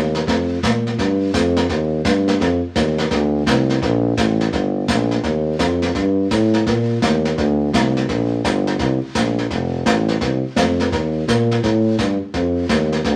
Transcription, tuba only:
Already playing: D#2
0.27 F2
0.63 A#2
0.98 G2
1.34 F2
1.70 D#2
2.05 G2
2.41 F2
2.76 D#2
3.11 D2
3.46 C2
3.82 A#1
4.18 A1
4.53 G1
4.88 A#1
5.24 D#2
5.59 F2
5.95 G2
6.31 A2
6.67 A#2
7.02 D#2
7.38 D2
7.73 C2
8.09 A#1
8.45 G1
8.80 C2
9.03 C2
9.15 A#1
9.50 F1
9.86 A1
10.21 C2
10.57 F2
10.92 D#2
11.28 A#2
11.63 A2
11.99 G2
12.22 G2
12.34 F2
12.70 D#2
13.05 D2

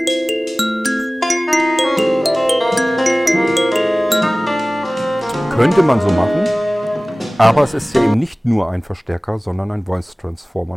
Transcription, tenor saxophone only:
1.22 F4
1.48 D#4
1.85 C#4
1.98 C4
2.22 G3
2.36 C4
2.61 A#3
2.98 C4
3.26 G#3
3.35 A#3
3.72 G#3
4.22 D#4
4.47 D4
4.84 C4
5.21 A#3
5.34 F3
5.52 C#4
5.58 D4
5.71 A#3
5.96 G#3
7.96 A#3

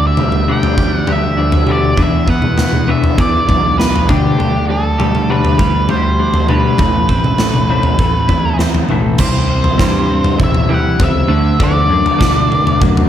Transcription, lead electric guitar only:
0.07 E5
0.52 G5
0.95 F#5
1.12 E5
1.72 D5
2.02 E5
2.30 F#5
2.91 E5
3.21 D5
3.78 B4
4.08 G4
4.70 A4
5.30 B4
5.91 C5
6.49 B4
9.21 C5
10.44 E5
10.74 F#5
11.04 E5
11.64 D5

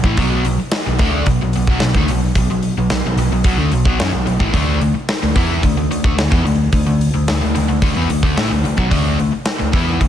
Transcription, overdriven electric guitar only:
0.05 A2 E3
0.18 B2 F#3 B3
0.46 B2 F#3
0.60 muted overdriven electric guitar stroke
0.87 B2 F#3
0.99 D3 A3 D4
1.28 B2 F#3
1.42 B2 F#3
1.56 B2 F#3
1.69 B2 F#3
1.83 B2 F#3
1.96 D3 A3
2.10 B2 F#3
2.38 B2 F#3
2.50 B2 F#3
2.78 B2 F#3
2.92 B2 F#3
3.06 B2 F#3
3.19 B2 F#3
3.32 B2 F#3
3.45 B2 F#3
3.58 D3 A3
3.73 B2 F#3
3.85 B2 F#3
4.00 F#3 C#4
4.13 B2 F#3
4.26 B2 F#3
4.40 A2 E3
4.54 D3 A3 D4
4.81 D3 A3
4.95 muted overdriven electric guitar stroke
5.23 D3 A3
5.35 E3 B3 E4
5.64 D3 A3
5.77 D3 A3
5.91 D3 A3
6.04 D3 A3
6.18 D3 A3
6.31 E3 B3
6.45 D3 A3
6.73 D3 A3
6.86 D3 A3
7.14 D3 A3
7.28 D3 A3
7.41 D3 A3
7.55 D3 A3
7.69 D3 A3
7.83 D3 A3
7.97 E3 B3
8.10 D3 A3
8.23 D3 A3
8.37 A3 E4
8.50 D3 A3
8.64 D3 A3
8.77 B2 F#3
8.90 D3 A3 D4
9.19 D3 A3
9.33 muted overdriven electric guitar stroke
9.60 D3 A3
9.73 E3 B3 E4
10.01 D3 A3

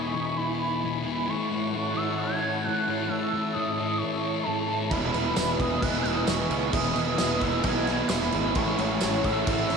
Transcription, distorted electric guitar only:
Already playing: E2 B2 E3
0.14 B2 E3
0.83 E2 B2 E3
1.03 B2 E3
1.28 A2 E3 A3
1.50 E3 A3
1.73 A2 E3 A3
1.95 E3 A3
2.64 A2 E3 A3
2.87 E3 A3
3.09 A2 E3 A3
3.33 E3 A3
3.55 A2 E3 A3
3.78 E3 A3
4.47 A2 E3 A3
4.68 E3 A3
4.92 E2 B2 E3
5.14 B2 E3
5.36 E2 B2 E3
5.60 B2 E3
6.27 E2 B2 E3
6.51 B2 E3
6.73 E2 B2 E3
6.97 B2 E3
7.18 E2 B2 E3
7.42 B2 E3
8.10 E2 B2 E3
8.33 B2 E3
8.56 A2 E3 A3
8.78 E3 A3
9.02 A2 E3 A3
9.26 E3 A3

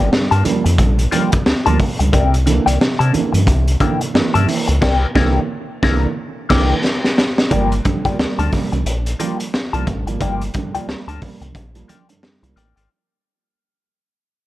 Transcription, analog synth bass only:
0.00 G1
0.12 G2
0.32 G2
0.66 F2
0.78 A#1
1.46 D2
1.67 D2
2.00 C#2
2.13 C2
2.67 C2
2.81 C3
3.00 C3
3.34 G2
3.47 C2
4.14 G2
4.35 G2
4.68 C#2
4.82 C2
5.15 C2
5.83 C2
6.50 C2
7.51 G1
8.05 D2
8.18 D2
8.39 D2
8.73 C2
8.86 A#1
9.73 C2
9.87 A1
10.06 G#1
10.21 G1
10.74 D2
10.88 D2
11.08 D2
11.41 C2
11.55 A#1
12.43 C2
12.56 A1
12.77 G#1

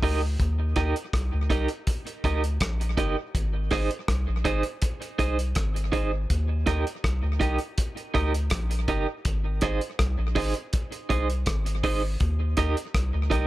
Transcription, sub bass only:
0.03 D2
0.40 D#2
0.77 D#2
1.14 C2
1.34 D2
1.50 C2
2.24 D2
2.61 A#1
2.98 G1
3.35 G#1
3.72 G#1
4.09 C2
4.28 A#1
4.46 G#1
5.20 C2
5.57 G#1
6.30 D#2
6.67 D#2
7.05 C2
7.23 D2
7.41 C2
8.15 D2
8.52 A#1
8.88 G1
9.26 G#1
9.63 G#1
10.00 C2
10.18 A#1
10.36 G#1
11.11 C2
11.47 G#1
12.21 D#2
12.58 D#2
12.95 C2
13.14 D2
13.32 C2

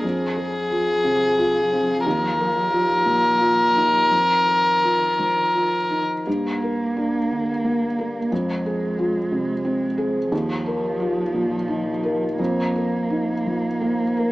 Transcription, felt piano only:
0.04 F2
0.37 G#4
0.71 F4
1.04 C3
1.38 F4
1.73 C4
2.06 D#2
2.39 A#4
2.73 F4
3.06 A#2
3.40 F4
3.75 D#4
4.11 F2
4.46 A#4
4.83 F4
5.19 F3
5.54 F4
5.90 D#4
6.27 G2
6.62 A#4
6.97 D4
7.31 D3
7.64 A#3
7.99 A#4
8.32 F2
8.66 G#4
8.99 F4
9.32 C3
9.65 C4
9.98 G#4
10.32 D#2
10.66 A#4
11.00 F4
11.34 A#2
11.68 D#4
12.03 A#4
12.39 F2
12.76 A#4
13.10 D#4
13.46 F3
13.81 A#3
14.17 A#4

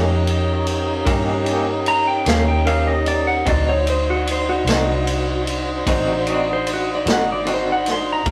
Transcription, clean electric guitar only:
Already playing: A#3 C#4 G4
1.05 D#3 A#3 C#4 G4
1.44 A#3 C#4 G4
2.25 A#3 C#4 G4
2.66 D#3 A#3 C#4 G4
3.45 D3 C4 D#4 F#4
4.67 C4 D#4 F#4
5.88 D3 C4 D#4 F#4
6.27 C4 D#4 F#4
7.06 C4 D#4 F#4
7.45 D3 C4 D#4 F#4
8.26 G2 F3

